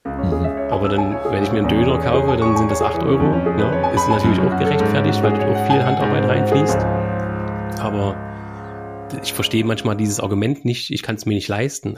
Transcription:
\new Staff \with { instrumentName = "Grand piano" } { \time 3/4 \key gis \phrygian \tempo 4 = 106 << { r4. e'''8 r4 | r4. cis'''8 r4 | r4. b''8 r8. a'16 | r4. gis''8 r8. gis'16 |
<cis, gis, eis gis cis' eis'>2.~ | <cis, gis, eis gis cis' eis'>2. | } \\ { cis,16 cis'16 gis'16 e''16 cis''16 gis''8 gis''16 cis''16 gis'16 gis,16 cis'16 | e,16 cis'16 gis'16 cis''16 gis'16 gis''8 gis''16 cis''16 gis'16 e16 cis'16 | eis,16 cis'16 gis'16 b'16 cis''16 gis''8 gis''16 fis,16 cis'16 fis'8 | gis,16 cis'16 fis'16 gis'16 cis''16 fis''8 fis''16 gis,16 bis16 fis'8 |
r2. | r2. | } >> }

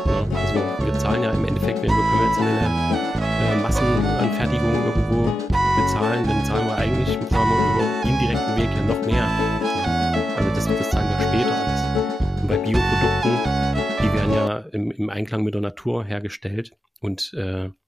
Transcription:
<<
  \new Staff \with { instrumentName = "Violin" } { \time 7/8 \key fis \minor \tempo 4 = 116 cis''8 e''8 d''8 cis''4. r8 | b''4 a''8 gis''8 fis''8 e''8 d''8 | d''8 fis''8 e''8 d''4. r8 | b''4 a''8 gis''8 fis''8 e''8 r8 |
b''4 a''8 gis''8 fis''8 e''8 r8 | a''4 gis''8 fis''8 e''8 d''8 e''8 | fis''2. r8 | a''4 gis''8 fis''8 e''8 d''8 cis''8 | }
  \new Staff \with { instrumentName = "Nylon-string guitar" } { \time 7/8 \key fis \minor r8 <fis a cis' fis'>8 <fis a cis' fis'>8 r8 <fis a cis' fis'>8 r8 <fis a cis' fis'>8 | r8 <e a cis' e'>8 <e a cis' e'>8 r8 <e a cis' e'>8 r8 <e a cis' e'>8 | r8 <gis b d' gis'>8 <gis b d' gis'>8 r8 <gis b d' gis'>8 r8 <gis b d' gis'>8 | r8 <a cis' fis' a'>8 <a cis' fis' a'>8 r8 <a cis' fis' a'>8 r8 <a cis' fis' a'>8 |
r8 <a cis' fis' a'>8 <a cis' fis' a'>8 r8 <a cis' fis' a'>8 r8 <a cis' fis' a'>8 | r8 <a cis' e' a'>8 <a cis' e' a'>8 r8 <a cis' e' a'>8 r8 <a cis' e' a'>8 | r8 <a cis' fis' a'>8 <a cis' fis' a'>8 r8 <a cis' fis' a'>8 r8 <a cis' fis' a'>8 | r8 <a cis' fis' a'>8 <a cis' fis' a'>8 r8 <a cis' fis' a'>8 r8 <a cis' fis' a'>8 | }
  \new Staff \with { instrumentName = "Trumpet" } { \time 7/8 \key fis \minor a8 cis'8 b8 a4. r8 | e'4 fis'8 e'8 d'8 cis'8 b8 | b8 d'8 cis'8 b4. r8 | fis'4 fis'8 cis'8 d'8 cis'8 r8 |
fis'4 fis'8 cis'8 d'8 cis'8 r8 | e'4 e'8 cis'8 cis'8 a8 cis'8 | cis'2. r8 | fis'4 e'8 cis'8 cis'8 a8 a8 | }
  \new Staff \with { instrumentName = "Fingered electric bass" } { \clef bass \time 7/8 \key fis \minor fis,,4. cis,4 fis,,4 | a,,4. e,4 a,,4 | gis,,4. d,4 gis,,4 | fis,,4. cis,4 fis,,4 |
fis,,4. cis,4 fis,,4 | a,,4. e,4 a,,4 | fis,,4. cis,4 fis,,4 | fis,,4. cis,4 fis,,4 | }
  \new DrumStaff \with { instrumentName = "Drums" } \drummode { \time 7/8 bd16 sn16 sn8 sn16 sn16 sn16 sn16 sn8 sn16 sn16 sn16 sn16 | bd16 sn16 sn8 sn16 sn16 sn16 sn16 sn16 sn16 sn16 sn16 sn16 sn16 | bd16 sn16 sn16 sn16 sn16 sn16 sn16 sn16 sn8 <bd sn>16 sn16 sn16 sn16 | bd16 sn16 sn8 sn16 sn16 sn16 sn16 sn16 sn16 sn16 sn16 sn16 sn16 |
bd8 sn8 sn16 sn16 sn8 sn16 sn16 sn16 sn16 sn16 sn16 | bd16 sn16 sn8 sn16 sn16 sn16 sn16 sn16 sn16 sn16 sn16 sn16 sn16 | bd8 sn16 sn16 sn16 sn16 sn16 sn16 sn16 sn16 <bd sn>16 sn16 sn16 sn16 | bd16 sn16 sn8 sn16 sn16 sn16 sn16 sn16 sn16 sn16 sn16 sn8 | }
>>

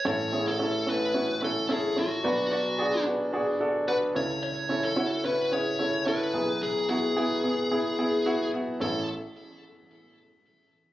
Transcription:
<<
  \new Staff \with { instrumentName = "Lead electric guitar" } { \time 4/4 \key a \major \tempo 4 = 110 cis''8. a'8. b'4 a'8 gis'8 fis'8~ | fis'8 fis'4 r4. b'8 cis''8 | cis''8. a'8. b'8 cis''4 b'4 | gis'8 gis'2. r8 |
a'8 r2. r8 | }
  \new Staff \with { instrumentName = "Grand piano" } { \time 4/4 \key a \major <cis' e' a'>8 <cis' e' gis'>8 <cis' e' a'>8 <cis' e' a'>8 <cis' e' fis'>8 <cis' e' a'>8 <cis' e' a'>8 <cis' e' a'>8 | <d' fis' b'>8 <d' fis' d''>8 <d' fis' gis'>8 <d' fis' b'>8 <d' fis' gis'>8 <d' fis' a'>8 <d' fis' b'>8 <cis' e' a'>8~ | <cis' e' a'>8 <cis' e' a'>8 <cis' e' fis'>8 <cis' e' b'>8 <cis' e' gis'>8 <cis' e' a'>8 <cis' e' a'>8 <b e' gis'>8~ | <b e' gis'>8 <b e' fis'>8 <b e' gis'>8 <b e' gis'>8 <b e' gis'>8 <b e' gis'>8 <b e' fis'>8 <b e' fis'>8 |
<cis' e' a'>8 r2. r8 | }
  \new Staff \with { instrumentName = "Grand piano" } { \clef bass \time 4/4 \key a \major <a,, a,>1 | <b,, b,>2.~ <b,, b,>8 <cis, cis>8~ | <cis, cis>2.~ <cis, cis>8 <b,, b,>8~ | <b,, b,>2.~ <b,, b,>8 r8 |
a,,8 r2. r8 | }
>>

